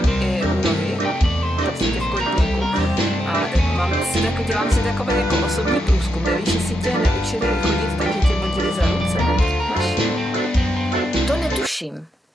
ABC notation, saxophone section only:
X:1
M:4/4
L:1/8
Q:"Swing" 1/4=103
K:Gmix
V:1 name="Saxophone section"
[CEG_B] [CEGB]2 z4 z | [CEGA] [CEGc]2 z4 z | [DFGB] [DFGB]2 z4 z | [DFGB] [DFGB]2 z4 z |
[D^FAc] [DFAc]2 z4 z |]